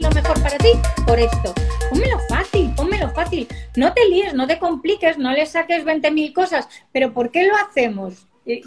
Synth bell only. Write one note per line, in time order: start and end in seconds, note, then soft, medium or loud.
0.25 0.32 A#4 medium
0.60 0.65 F5 medium
1.08 1.14 A#4 loud
1.22 1.28 F5 loud
1.57 1.62 A#4 medium
1.81 1.86 A#4 medium
2.18 2.25 A#4 medium
2.54 2.59 F5 medium
3.02 3.07 A#4 medium
3.15 3.22 F5 loud
3.50 3.56 A#4 medium
3.74 3.80 A#4 medium
4.12 4.19 A#4 medium
4.47 4.53 F5 medium
4.95 5.01 A#4 medium
5.09 5.16 F5 medium
5.33 5.36 F5 medium
5.44 5.49 A#4 medium
5.68 5.73 F4 medium